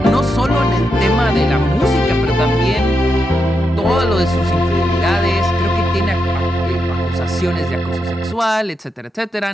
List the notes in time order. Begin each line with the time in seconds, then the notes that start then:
Already playing: F#4 C5
0.04 G1 G2 F3 G3 A#3 D4 F4 G4 D5
0.31 A1
0.47 A#1 A#3 D4 F4 G4 D5
0.91 C2 C3 F3 A#3 C4 D4 F4 G4 A4 C5
1.27 A#3 D4 G4
1.34 D2 A#3 D4 F4 G4 C5
1.63 F4
1.81 C2 C3 A3 C4 F4 G4 A4
2.09 A1
2.27 A#1 C4 F4 A4
2.77 C2 C3 G3 C4 E4 G4
3.29 E2 C4 E4 A#4
3.81 F1 F2 F3 C4 F4
3.85 A4 E5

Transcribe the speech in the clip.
no solo en el tema de la música, pero también todo lo de sus infidelidades, creo que tiene eh, acusaciones de acoso sexual, etcétera, etcétera.